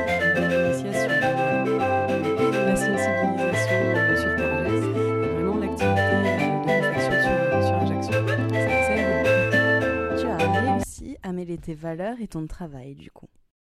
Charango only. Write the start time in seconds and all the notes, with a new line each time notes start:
0.06 A4 C5 F5
0.35 A4 C5 F5
0.49 C5 F5
0.63 A4 C5 F5
0.92 A4 C5 F5
1.07 C5 F5
1.22 E4 G4 C5 E5 G5
1.50 E4 C5 E5 G5
1.64 E4 C5 G5
1.79 E4 G4 C5 E5 G5
2.08 E4 C5 E5 G5
2.22 E4 C5 G5
2.36 E4 G4 C5 E5 G5
2.65 E4 C5 E5 G5
2.79 E4 C5 G5
2.93 E4 G4 C5 E5 G5
3.22 E4 C5 E5 G5
3.37 E4 C5 G5
3.51 E4 A4 C5 E5 A5
3.80 E4 A4 E5 A5
3.94 E4 A4 A5
4.08 E4 A4 C5 E5 A5
4.36 E4 A4 E5 A5
4.51 E4 A4 A5
4.65 E4 A4 C5 E5 A5
4.94 E4 A4 E5 A5
5.08 E4 A4 A5
5.22 E4 A4 C5 E5 A5
5.52 E4 A4 E5 A5
5.66 E4 A4 A5
5.80 G4 B4 D5 G5 B5
6.08 B4 D5 G5 B5
6.23 B4 D5 B5
6.37 G4 B4 D5 G5 B5
6.65 B4 D5 G5 B5
6.79 B4 D5 B5
6.94 E4 G4 C5 E5 G5
7.22 E4 C5 E5 G5
7.37 E4 C5 G5
7.51 E4 G4 C5 E5 G5
7.79 E4 C5 E5 G5
7.94 E4 C5 G5
8.08 E4 A4 C5 E5 A5
8.37 E4 A4 E5 A5
8.51 E4 A4 A5
8.66 E4 A4 C5 E5 A5
8.94 E4 A4 E5 A5
9.09 E4 A4 A5
9.23 E4 A4 C5 E5 A5
9.52 E4 A4 E5 A5
9.66 E4 A4 A5
9.81 E4 A4 C5 E5 A5
10.10 E4 A4 E5 A5
10.25 E4 A4 A5
10.38 G4 B4 D5 G5 B5
10.67 B4 D5 G5 B5